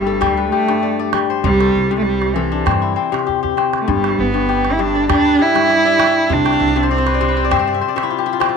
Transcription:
0.00 0.18 G1 medium
0.00 0.67 G2 medium
0.00 0.50 G3 medium
0.00 0.43 C4 medium
0.00 0.52 G4 medium
0.00 0.94 E5 medium
0.06 1.38 A4 medium
0.21 0.49 D2 medium
0.21 1.12 G3 medium
0.21 calabash thump medium
0.21 calabash click medium
0.37 1.36 B4 medium
0.51 1.09 A3 medium
0.51 1.93 G4 medium
0.51 calabash click soft
0.68 1.49 G2 medium
0.68 calabash click soft
0.83 0.99 D5 medium
0.83 calabash click soft
0.99 2.10 D5 medium
1.13 1.49 G3 medium
1.13 calabash click medium
1.30 2.49 C5 medium
1.44 1.72 C2 loud
1.44 1.90 C3 medium
1.44 1.95 G3 loud
1.44 calabash thump medium
1.60 2.35 A4 medium
1.60 calabash click soft
1.75 2.62 C2 medium
1.75 calabash click soft
1.91 2.35 C3 medium
1.91 calabash click soft
1.98 2.04 A3 medium
2.03 2.35 G3 medium
2.03 calabash click soft
2.22 calabash click soft
2.33 3.11 C3 medium
2.33 2.95 E3 medium
2.33 3.67 A4 medium
2.33 calabash click soft
2.52 4.20 D4 medium
2.66 2.94 G2 medium
2.66 2.96 C4 medium
2.66 calabash thump medium
2.66 calabash click medium
2.82 4.39 E4 medium
2.82 calabash click soft
2.96 3.57 C4 medium
2.96 calabash click soft
3.12 3.93 C3 medium
3.12 calabash click soft
3.27 3.42 G4 medium
3.27 calabash thump soft
3.43 4.48 G4 medium
3.43 calabash thump soft
3.57 5.31 C4 medium
3.57 calabash click soft
3.73 calabash click soft
3.81 3.89 A3 medium
3.88 4.16 G1 medium
3.88 4.33 G2 medium
3.88 4.21 G3 medium
3.88 calabash thump medium
4.04 4.79 E5 medium
4.04 calabash click soft
4.19 5.05 G1 medium
4.19 4.74 B3 medium
4.34 4.78 G2 medium
4.34 calabash click soft
4.49 5.39 G4 medium
4.49 calabash click soft
4.65 calabash click soft
4.72 4.82 E4 medium
4.79 5.54 G2 medium
4.79 5.10 D4 medium
4.79 5.83 E5 medium
4.79 calabash click soft
4.95 6.27 A4 medium
5.09 5.37 D2 medium
5.09 5.98 G3 medium
5.09 5.43 D4 loud
5.09 calabash thump medium
5.09 calabash click medium
5.25 6.35 B4 medium
5.39 6.34 E4 loud
5.39 6.80 G4 medium
5.39 calabash click soft
5.55 6.35 G2 medium
5.55 calabash click medium
5.69 5.85 D5 medium
5.69 calabash click soft
5.85 6.90 D5 medium
5.99 6.35 G3 medium
5.99 calabash click medium
6.29 6.58 C2 loud
6.29 6.75 C3 medium
6.29 6.92 D4 loud
6.29 calabash thump medium
6.45 7.38 G5 medium
6.45 calabash click medium
6.53 6.67 F5 medium
6.60 7.47 C2 medium
6.60 6.76 E5 medium
6.68 7.57 F5 medium
6.76 7.20 C3 medium
6.76 7.51 E5 medium
6.76 calabash click soft
6.83 6.98 C5 medium
6.91 7.78 C4 medium
6.91 7.14 D5 medium
6.91 calabash click soft
6.98 7.20 C5 medium
7.06 7.27 B4 medium
7.06 calabash click soft
7.14 7.44 D5 medium
7.21 7.95 C3 medium
7.21 7.36 C5 medium
7.21 calabash click soft
7.29 7.57 B4 medium
7.37 7.59 C5 medium
7.44 7.67 D5 medium
7.51 7.78 G2 medium
7.51 8.40 C4 medium
7.51 7.74 E5 medium
7.51 calabash thump medium
7.51 calabash click medium
7.59 7.81 C5 medium
7.67 7.88 D5 medium
7.74 7.96 E5 medium
7.81 8.56 C5 medium
7.81 calabash click soft
7.88 8.56 D5 medium
7.96 8.56 C3 medium
7.96 8.17 E5 medium
7.96 calabash click soft
8.03 8.26 E4 medium
8.11 8.32 F4 medium
8.11 calabash click soft
8.18 8.40 G4 medium
8.26 8.55 E4 medium
8.33 8.48 F4 medium
8.40 8.56 C4 medium
8.40 8.56 G4 medium
8.40 calabash click medium
8.49 8.56 F4 medium

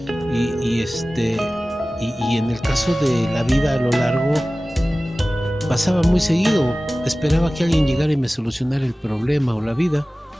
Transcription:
0.00 0.11 C#3 soft
0.00 0.11 A3 soft
0.00 0.11 C#4 soft
0.08 2.60 E2 medium
0.08 1.75 G#4 medium
0.51 2.17 B2 soft
0.93 2.60 E3 soft
1.36 2.60 G#3 medium
1.36 2.69 D#5 medium
1.79 2.19 E5 medium
2.21 2.63 B2 soft
2.21 2.61 G#5 medium
2.63 5.15 A2 medium
2.63 3.46 C#5 medium
2.63 kick medium
2.63 closed hi-hat medium
2.63 crash medium
3.06 3.91 E3 soft
3.06 closed hi-hat medium
3.49 5.15 G#3 soft
3.49 3.93 D#5 medium
3.49 kick medium
3.49 closed hi-hat medium
3.92 4.75 E3 medium
3.92 5.24 E5 medium
3.92 cross-stick medium
3.92 closed hi-hat medium
4.34 5.17 C#4 soft
4.34 cross-stick soft
4.34 closed hi-hat soft
4.76 5.18 E3 soft
4.76 kick medium
4.76 closed hi-hat soft
5.19 7.69 G#2 medium
5.19 6.11 B4 medium
5.19 kick medium
5.19 closed hi-hat medium
5.61 6.44 D#3 soft
5.61 closed hi-hat medium
6.03 7.69 G#3 medium
6.03 kick medium
6.03 closed hi-hat medium
6.45 7.28 D#3 medium
6.45 7.73 D#5 medium
6.45 cross-stick medium
6.45 closed hi-hat medium
6.88 7.70 B3 medium
6.88 closed hi-hat medium
7.30 7.71 D#3 soft
7.30 kick medium
7.30 closed hi-hat medium
7.71 8.04 F#2 medium
7.71 8.04 C#5 medium
7.71 kick loud
7.71 closed hi-hat medium

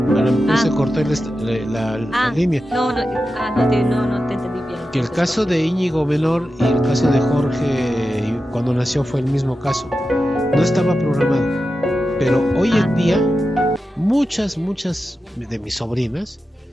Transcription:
0.00 0.10 B2 medium
0.00 0.10 B3 medium
0.00 0.11 C#4 medium
0.00 0.10 A4 medium
0.00 0.11 E5 medium
0.07 1.58 D3 medium
0.07 1.59 A3 medium
0.07 1.60 C4 medium
0.07 1.60 G4 medium
0.12 0.18 D5 medium
0.19 1.64 E5 loud
2.71 2.94 A4 medium
2.71 2.94 F#5 medium
2.96 3.13 B4 medium
2.96 3.13 G5 medium
3.15 3.38 C5 medium
3.15 3.38 A5 medium
3.39 3.59 E5 medium
3.39 3.80 C6 medium
3.56 5.07 B2 medium
3.56 5.07 B3 medium
3.56 5.08 C#4 medium
3.56 5.08 A4 medium
3.60 5.09 E5 medium
6.60 6.98 B2 medium
6.60 6.99 B3 medium
6.60 6.99 C#4 medium
6.60 7.00 A4 medium
6.65 7.01 E5 medium
7.04 8.54 B2 medium
7.04 8.55 B3 medium
7.04 8.56 C#4 medium
7.04 8.56 A4 medium
7.08 7.14 C#5 medium
7.15 8.60 E5 medium
9.67 9.90 E5 soft
9.67 9.89 C#6 medium
9.92 10.32 C#5 medium
9.92 10.32 A5 medium
10.10 10.51 C#4 medium
10.10 10.54 B4 medium
10.35 10.76 A4 medium
10.35 10.76 F#5 medium
10.53 11.79 B2 soft
10.53 11.79 E3 soft
10.53 11.80 A3 medium
10.53 11.18 F#4 medium
10.53 11.23 C#5 loud
11.21 11.80 C#4 medium
11.21 11.85 B4 loud
11.83 12.24 F#4 medium
11.83 12.28 C#5 medium
12.27 13.04 C#4 medium
12.27 13.06 B4 loud
12.71 13.10 B2 soft
12.71 13.10 E3 soft
12.71 13.10 A3 medium
13.07 13.13 B4 medium
13.13 13.55 C#4 medium
13.13 13.57 A4 medium
13.56 13.68 A4 medium
13.56 13.66 F#5 medium

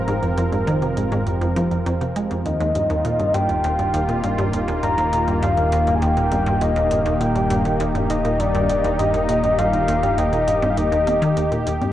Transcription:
0.00 2.43 F1 medium
0.00 2.46 F3 medium
0.00 4.51 C4 medium
0.00 2.45 G4 medium
0.00 3.28 A#4 medium
0.08 0.15 G#2 loud
0.08 closed hi-hat medium
0.23 0.34 F2 medium
0.23 closed hi-hat soft
0.38 0.45 F2 loud
0.38 closed hi-hat medium
0.52 0.60 G#2 medium
0.52 closed hi-hat soft
0.67 0.75 D#3 loud
0.67 closed hi-hat medium
0.82 0.94 C3 medium
0.82 closed hi-hat soft
0.97 1.02 G#2 medium
0.97 closed hi-hat medium
1.12 1.20 G#2 loud
1.12 closed hi-hat soft
1.12 high conga soft
1.27 1.38 F2 medium
1.27 closed hi-hat medium
1.41 1.49 F2 loud
1.41 closed hi-hat soft
1.56 1.68 F3 loud
1.56 closed hi-hat medium
1.56 high conga medium
1.71 1.79 F2 medium
1.71 closed hi-hat soft
1.86 1.94 F2 loud
1.86 closed hi-hat medium
2.01 2.12 C3 medium
2.01 closed hi-hat soft
2.16 2.20 G#3 medium
2.16 closed hi-hat medium
2.31 2.42 F2 medium
2.31 closed hi-hat soft
2.45 2.57 D#2 medium
2.45 11.92 D#3 medium
2.45 3.36 D#5 medium
2.45 closed hi-hat medium
2.60 2.68 D#2 loud
2.60 closed hi-hat soft
2.75 2.83 G2 medium
2.75 closed hi-hat medium
2.81 7.41 F4 medium
2.90 2.98 D#2 loud
2.90 closed hi-hat soft
3.03 3.16 A#2 medium
3.03 11.92 A#3 medium
3.03 closed hi-hat medium
3.20 3.24 G2 medium
3.20 closed hi-hat soft
3.34 3.42 G2 medium
3.34 3.63 G5 loud
3.34 closed hi-hat medium
3.49 3.61 D#2 medium
3.49 closed hi-hat soft
3.64 3.72 D#2 loud
3.64 4.20 G5 loud
3.64 closed hi-hat medium
3.70 11.92 G4 medium
3.79 3.87 G2 medium
3.79 closed hi-hat soft
3.94 4.02 D#2 loud
3.94 closed hi-hat medium
4.09 4.20 A#2 medium
4.09 closed hi-hat soft
4.24 4.28 G2 medium
4.24 closed hi-hat medium
4.38 4.46 G2 loud
4.38 closed hi-hat soft
4.53 4.65 D#2 medium
4.53 closed hi-hat medium
4.68 4.76 D#2 loud
4.68 closed hi-hat soft
4.83 4.91 G2 medium
4.83 5.39 A#5 loud
4.83 closed hi-hat medium
4.98 5.06 D#2 loud
4.98 closed hi-hat soft
5.13 5.24 A#2 medium
5.13 closed hi-hat medium
5.28 5.32 G2 medium
5.28 closed hi-hat soft
5.42 5.50 G2 loud
5.42 5.96 F5 loud
5.42 closed hi-hat medium
5.57 5.69 D#2 medium
5.57 closed hi-hat soft
5.72 5.80 D#2 loud
5.72 closed hi-hat medium
5.87 5.95 G2 medium
5.87 closed hi-hat soft
5.95 6.04 G#5 medium
6.02 6.10 D#2 loud
6.02 6.63 G5 loud
6.02 closed hi-hat medium
6.17 6.28 A#2 medium
6.17 closed hi-hat soft
6.32 6.36 G2 medium
6.32 closed hi-hat medium
6.32 high conga medium
6.46 6.54 G2 loud
6.46 closed hi-hat soft
6.61 6.73 D#2 medium
6.61 7.22 D#5 medium
6.61 closed hi-hat medium
6.76 6.84 D#2 loud
6.76 closed hi-hat soft
6.91 6.99 G2 medium
6.91 closed hi-hat medium
7.06 7.14 D#2 loud
7.06 closed hi-hat soft
7.21 7.32 A#2 medium
7.21 11.92 D#4 medium
7.21 7.80 G5 medium
7.21 closed hi-hat medium
7.35 7.40 G2 medium
7.35 closed hi-hat soft
7.50 7.58 G2 loud
7.50 closed hi-hat medium
7.65 7.77 D#2 medium
7.65 closed hi-hat soft
7.80 7.88 D#2 loud
7.80 closed hi-hat medium
7.95 8.03 G2 medium
7.95 closed hi-hat soft
8.10 8.18 D#2 loud
8.10 8.41 D#5 medium
8.10 closed hi-hat medium
8.25 8.36 A#2 medium
8.25 closed hi-hat soft
8.40 8.44 G2 medium
8.40 8.98 D5 loud
8.40 closed hi-hat medium
8.55 8.62 G2 loud
8.55 closed hi-hat soft
8.69 8.81 D#2 medium
8.69 closed hi-hat medium
8.84 8.92 D#2 loud
8.84 closed hi-hat soft
8.99 9.07 G2 medium
8.99 9.60 D#5 loud
8.99 closed hi-hat medium
9.14 9.21 D#2 loud
9.14 closed hi-hat soft
9.29 9.40 A#2 medium
9.29 closed hi-hat medium
9.44 9.48 G2 medium
9.44 closed hi-hat soft
9.58 9.66 G2 loud
9.58 10.19 F5 loud
9.58 closed hi-hat medium
9.73 9.85 D#2 medium
9.73 closed hi-hat soft
9.88 9.96 D#2 loud
9.88 closed hi-hat medium
10.03 10.11 G2 medium
10.03 closed hi-hat soft
10.18 10.25 D#2 loud
10.18 10.70 D#5 loud
10.18 closed hi-hat medium
10.33 10.44 A#2 medium
10.33 closed hi-hat soft
10.48 10.52 G2 medium
10.48 closed hi-hat medium
10.62 10.70 G2 loud
10.62 closed hi-hat soft
10.62 high conga medium
10.70 10.79 F5 medium
10.77 10.89 D#2 medium
10.77 11.66 D#5 loud
10.77 closed hi-hat medium
10.92 11.00 D#2 loud
10.92 closed hi-hat soft
11.07 11.15 A#3 medium
11.07 closed hi-hat medium
11.07 high conga medium
11.22 11.29 D#3 loud
11.22 closed hi-hat soft
11.37 11.41 D#2 medium
11.37 closed hi-hat medium
11.52 11.56 A#2 medium
11.52 closed hi-hat soft
11.66 11.78 D#2 medium
11.66 closed hi-hat medium
11.81 11.89 G2 medium
11.81 closed hi-hat soft
11.81 high conga medium

